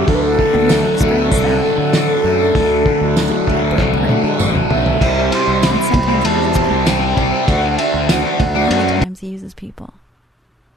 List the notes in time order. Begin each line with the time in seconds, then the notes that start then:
Already playing: F#3 A3 D4 A4 F#5
0.08 D2 D3 A4, kick, open hi-hat
0.15 B4
0.23 A4
0.39 D3, kick
0.54 D2
0.69 F#3, snare, open hi-hat, tambourine
1.00 D2 A3 A4, kick, snare
1.31 C2 D3, kick, open hi-hat
1.63 F#3
1.78 D3
1.93 D3, snare, open hi-hat, tambourine
2.24 F#2 A3
2.55 D2 D3, kick, open hi-hat
2.86 D3, kick
3.01 D2
3.17 F#3, snare, open hi-hat, tambourine
3.47 D2 A3, kick
3.78 C2 D3, kick, snare
4.09 F#3, high tom
4.24 D3
4.39 A1 D3, mid tom, tambourine
4.55 mid tom
4.70 B1 A3 E5, floor tom
4.86 floor tom
5.00 C2 C3 G3 C4 E4 G4 C5, kick, crash
5.31 C3 G3 C4 C6, ride
5.47 C2
5.61 C3 G3 C4 B5, snare, ride, tambourine
5.72 C6
5.76 G3 C4 B5
5.93 C2, muted distorted electric guitar stroke, kick, ride
6.07 G3 C4
6.25 E2 A5, ride
6.54 C3 G3 C4, kick, ride
6.69 C2 G3 C4
6.85 C3 G3 C4 G5, snare, ride, tambourine
7.00 G3 C4
7.16 C2 C3 G3 C4, kick, ride
7.32 G3 C4
7.47 D2 D3 A3 D4 F#4 A4 F#5, kick, ride
7.78 D3 A3 D4 E5, ride
7.94 D2
8.08 D3 A3 D4 F#5, snare, ride, tambourine
8.23 A3 D4, snare
8.40 D2, muted distorted electric guitar stroke, kick, snare, ride
8.55 A3 D4
8.70 F#2, ride